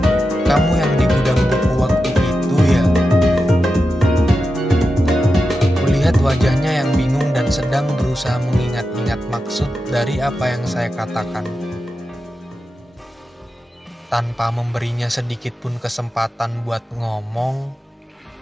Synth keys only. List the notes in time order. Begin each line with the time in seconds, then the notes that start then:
0.02 G#3 D#4 F#4 A#4 B4
0.29 G#3 D#4 F#4 A#4 C5
0.39 C#5
0.82 G#3 D#4 F#4 A#4 C#5
2.15 F3 C4 G4 G#4 D5
2.25 D#5
2.68 F3 C4 G4 G#4 D#5
2.95 F3 C4 G4 G#4 D#5
4.01 D#3 C#4 F4 F#4 D#5
4.54 D#3 C#4 F#4 F5 F#5
5.07 D#3 C#4 F4 F#4 D#5
6.40 C3 C4 D#4 A#4 D5
6.82 C3 C4 D#4 A#4 F5
7.35 C3 C4 D#4 A#4 C5
7.74 D6
7.90 C6
8.01 A#5
8.16 G5
8.27 F5
8.43 G5
8.52 G#3 D#4 F#4 A#4 B4
8.94 G#3 D#4 F#4 A#4 C#5
9.47 G#3 D#4 F#4 A#4 C#5
9.85 G#3 D#4 F#4 A#4 C#5
10.27 G#3 D#4 F#4 A#4 C#5
10.64 F3 C4 G4 G#4 D#5
11.06 F3 C4 G4 G#4 D#5
11.59 F3 C4 G4 G#4 D5
11.97 F3 C4 G4 G#4 D#5
12.39 F3 C4 G4 G#4 D#5
12.50 D#3 C#4 F4 F#4 D#5
13.19 D#3 C#4 F4 F#4 D#5
13.72 D#3 C#4 F4 F#4 D#5
14.10 D#3 C#4 F#4 F5 F#5
14.51 D#3 C#4 F4 F#4 F5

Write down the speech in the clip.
kamu yang di gudang buku waktu itu ya. Kulihat wajahnya yang bingung dan sedang berusaha mengingat-ingat maksud dari apa yang saya katakan. Tanpa memberinya sedikit pun kesempatan buat ngomong,